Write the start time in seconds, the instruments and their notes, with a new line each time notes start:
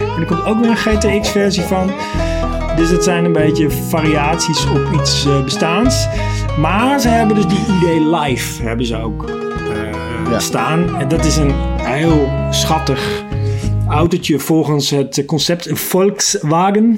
Already playing: upright bass G#1, nylon-string guitar G#3
0.00 bouzouki B4
0.26 nylon-string guitar G#3
0.32 bouzouki G4
0.58 nylon-string guitar G#3
0.64 bouzouki G#4
0.68 bouzouki A#4
0.77 bouzouki G#4
0.91 upright bass D#2, nylon-string guitar G#3, bouzouki E4
1.22 upright bass D#2, nylon-string guitar G#3
1.27 bouzouki D#4
1.51 nylon-string guitar G#3
1.58 bouzouki C#4
1.81 nylon-string guitar G#3
1.88 bouzouki D#4
2.13 upright bass E1, nylon-string guitar E3
2.19 bouzouki E4
2.43 nylon-string guitar B3, bouzouki G4
2.53 bouzouki E4
2.60 bouzouki D#4
2.69 bouzouki E4
2.75 nylon-string guitar E3
2.79 bouzouki G#4
3.08 nylon-string guitar B3
3.38 upright bass B1, nylon-string guitar E3
3.70 upright bass B1, nylon-string guitar B3
3.97 nylon-string guitar E3, bouzouki A#4
4.05 bouzouki G#4
4.14 bouzouki G4
4.24 bouzouki G#4
4.30 nylon-string guitar B3, bouzouki A#4
4.56 nylon-string guitar C#3, bouzouki B4
4.62 upright bass C#2
4.67 bouzouki A#4
4.75 bouzouki G#4
4.86 bouzouki A#4
4.91 nylon-string guitar G#3, bouzouki B4
4.98 bouzouki C#5
5.07 bouzouki B4
5.22 nylon-string guitar C#3
5.26 bouzouki G4
5.52 nylon-string guitar G#3, bouzouki G#4
5.84 upright bass G#1, nylon-string guitar C#3, bouzouki E4
6.13 upright bass G#1, nylon-string guitar G#3
6.18 bouzouki D#4
6.44 nylon-string guitar C#3
6.49 bouzouki C#4
6.69 bouzouki G4
6.74 nylon-string guitar G#3
6.79 bouzouki E4
7.04 upright bass D#2, nylon-string guitar D#3, bouzouki G4
7.36 nylon-string guitar A#3
7.66 nylon-string guitar D#3, bouzouki A#4
7.96 nylon-string guitar A#3
8.27 upright bass A#1, nylon-string guitar D#3
8.60 upright bass A#1, nylon-string guitar A#3
8.91 nylon-string guitar D#3
9.23 nylon-string guitar A#3
9.28 bouzouki G#4
9.33 bouzouki G#4
9.41 bouzouki G#4
9.51 bouzouki G#4
9.55 upright bass E2, nylon-string guitar E3, bouzouki G#4
9.66 bouzouki G#4
9.75 bouzouki G#4
9.88 nylon-string guitar B3
9.93 bouzouki B4
10.18 nylon-string guitar E3
10.26 bouzouki G4
10.51 nylon-string guitar B3
10.58 bouzouki G#4
10.82 upright bass B1, nylon-string guitar E3
10.88 bouzouki E4
11.13 upright bass B1, nylon-string guitar B3
11.19 bouzouki D#4
11.44 nylon-string guitar E3
11.49 bouzouki C#4
11.76 nylon-string guitar B3, bouzouki D#4
12.03 nylon-string guitar C#3, bouzouki G4
12.09 upright bass C#2, bouzouki E4
12.38 nylon-string guitar G#3
12.69 nylon-string guitar C#3, bouzouki G#4
13.00 nylon-string guitar G#3
13.31 upright bass G#1, nylon-string guitar C#3
13.62 upright bass G#1, nylon-string guitar G#3
13.95 nylon-string guitar C#3